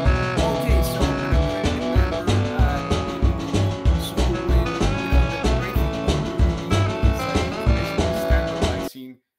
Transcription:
<<
  \new Staff \with { instrumentName = "Steel-string acoustic guitar" } { \time 4/4 \key a \mixolydian \tempo 4 = 189 <e, b, e gis b e'>8 <e gis b e'>8 <e, b, e gis b e'>8 <e gis b e'>8 <e gis b e'>8 <e gis b e'>8 <e, b, e gis b e'>8 <e gis b e'>8 | <d a d' fis'>8 <a d' fis'>8 <d a d' fis'>8 <a d' fis'>8 <d a d' fis'>8 <d' fis'>8 <d a d' fis'>8 <a d' fis'>8 | <a, e a cis' e'>8 <a cis' e'>8 <a, e a cis' e'>8 <a cis' e'>8 <e a cis' e'>8 <a cis' e'>8 <a, e a cis' e'>8 <a cis' e'>8 | <a, e a cis' e'>8 <a cis' e'>8 <a, e a cis' e'>8 <a cis' e'>8 <e a cis' e'>8 <a cis' e'>8 <a, e a cis' e'>8 <a cis' e'>8 |
<a, e a cis' e'>8 <a cis' e'>8 <a, e a cis' e'>8 <a cis' e'>8 <e a cis' e'>8 <a cis' e'>8 <a, e a cis' e'>8 <a cis' e'>8 | <a, e a cis' e'>8 <a cis' e'>8 <a, e a cis' e'>8 <a cis' e'>8 <e a cis' e'>8 <a cis' e'>8 <a, e a cis' e'>8 <a cis' e'>8 | <a, e a cis' e'>8 <a cis' e'>8 <a, e a cis' e'>8 <a cis' e'>8 <e a cis' e'>8 <a cis' e'>8 <a, e a cis' e'>8 <a cis' e'>8 | }
  \new Staff \with { instrumentName = "Tenor saxophone" } { \clef bass \time 4/4 \key a \mixolydian fis4 e4 e4 fis4 | e4 d8 e8 fis8 e8 d4 | cis2. r4 | r4. fis8 a8 b8 cis'4~ |
cis'4 a8 b8 a2 | r4 e'8 a4 c'4 a8 | g4 e2. | }
  \new Staff \with { instrumentName = "Clean electric guitar" } { \clef bass \time 4/4 \key a \mixolydian <e, b,>4 <e, cis>8 <e, cis>8 <e, b,>4 <e, cis>8 <e, cis>8 | <d a>4 <d b>8 <d b>8 <d a>4 <d b>8 <d b>8 | <a, e>4 <a, fis>8 <a, fis>8 <a, e>4 <a, fis>8 <a, fis>8 | <a, e>4 <a, fis>8 <a, fis>8 <a, e>4 <a, fis>8 <a, fis>8 |
<a, e>4 <a, fis>8 <a, fis>8 <a, e>4 <a, fis>8 <a, fis>8 | <a, e>4 <a, fis>8 <a, fis>8 <a, e>4 <a, fis>8 <a, fis>8 | <a, e>4 <a, fis>8 <a, fis>8 <a, e>4 <a, fis>8 <a, fis>8 | }
  \new Staff \with { instrumentName = "Upright bass" } { \clef bass \time 4/4 \key a \mixolydian e,8 r8 cis,8 r8 b,,8 r8 cis,8 r8 | d,8 r8 e,8 r8 fis,8 r8 g,8 r8 | a,8 r8 e,8 r8 fis,8 r8 g,8 r8 | e,8 r8 b,,8 r8 a,,8 r8 g,,8 r8 |
a,,8 r8 b,,8 r8 cis,8 r8 d,8 r8 | e,8 r8 g,8 r8 fis,8 r8 e,8 r8 | a,8 r8 e,8 r8 fis,8 r8 e,8 r8 | }
  \new DrumStaff \with { instrumentName = "Drums" } \drummode { \time 4/4 <bd sn>16 sn16 sn8 <hhp sn>8 sn8 <bd sn>8 sn16 sn16 <hhp sn>8 sn8 | <bd sn>16 sn16 sn8 <hhp sn>8 sn8 <bd sn>8 sn8 <hhp sn>8 sn8 | <bd sn>16 sn16 sn8 <hhp sn>8 sn8 <bd sn>8 sn16 sn16 <hhp sn>8 sn8 | <bd sn>16 sn16 sn8 <hhp sn>8 sn8 <bd sn>8 sn16 sn16 <hhp sn>8 sn8 |
<bd sn>16 sn16 sn8 <hhp sn>8 sn8 <bd sn>8 sn8 <hhp sn>8 sn8 | <bd sn>16 sn16 sn8 <hhp sn>8 sn8 <bd sn>8 sn16 sn16 <hhp sn>8 sn8 | <bd sn>16 sn16 sn8 <hhp sn>8 sn8 <bd sn>8 sn16 sn16 <hhp sn>8 sn8 | }
>>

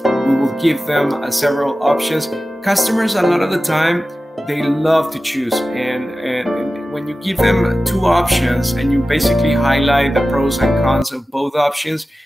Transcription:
<<
  \new Staff \with { instrumentName = "Nylon-string guitar" } { \time 4/4 \key bes \lydian \tempo 4 = 65 r4 g'8 a'4 c''4. | c''8. f''4. r4. r16 | bes'8 c''4. d''4 c''8 d''8 | }
  \new Staff \with { instrumentName = "Grand piano" } { \time 4/4 \key bes \lydian <bes e' g' c''>4 <bes e' g' c''>4 <bes e' g' c''>4 <bes e' g' c''>8 <a d' f' c''>8~ | <a d' f' c''>4 <a d' f' d''>4 <a d' f' c''>4 <a d' f' d''>4 | <bes c' f' c''>4 <bes c' f' c''>4 <bes c' f' d''>4 <bes c' f' c''>8 <a e' f' c''>8 | }
  \new Staff \with { instrumentName = "Grand piano" } { \clef bass \time 4/4 \key bes \lydian <c g>2.~ <c g>8 d8~ | d2.~ d8 r8 | <bes, f>4. r2 a,8 | }
  \new Staff \with { instrumentName = "Ambient pad" } { \time 4/4 \key bes \lydian r1 | r1 | <f bes c'>2.~ <f bes c'>8 <f a e''>8 | }
  \new Staff \with { instrumentName = "Fretless electric bass" } { \clef bass \time 4/4 \key bes \lydian r1 | r1 | bes,,4 bes,,4 bes,,4. a,,8 | }
>>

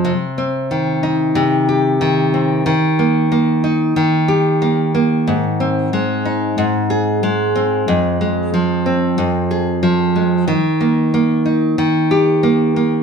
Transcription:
\new Staff \with { instrumentName = "Nylon-string guitar" } { \time 4/4 \key ees \major \tempo 4 = 92 c8 c'8 ees8 ees'8 c8 g'8 ees8 c'8 | ees8 bes8 bes8 ees'8 ees8 g'8 bes8 bes8 | aes,8 c'8 aes8 ees'8 aes,8 aes'8 aes8 c'8 | f,8 aes8 f8 c'8 f,8 aes'8 f8 aes8 |
ees8 bes8 bes8 ees'8 ees8 g'8 bes8 bes8 | }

